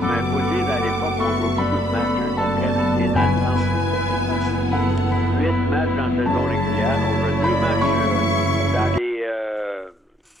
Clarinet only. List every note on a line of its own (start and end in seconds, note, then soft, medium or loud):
0.02 0.18 A4 medium
0.41 0.57 A4 medium
0.81 0.97 A4 soft
1.20 1.36 A4 medium
1.58 1.74 A4 medium
1.97 2.13 A4 medium
2.38 2.54 A4 medium
2.77 2.93 A4 medium
3.15 3.31 E4 medium
3.55 3.71 E4 medium
3.93 4.09 E4 medium
4.31 4.47 E4 medium
4.71 4.87 E4 medium
5.11 5.27 E4 medium
5.49 5.65 E4 medium
5.87 6.03 E4 medium
6.26 8.98 E4 medium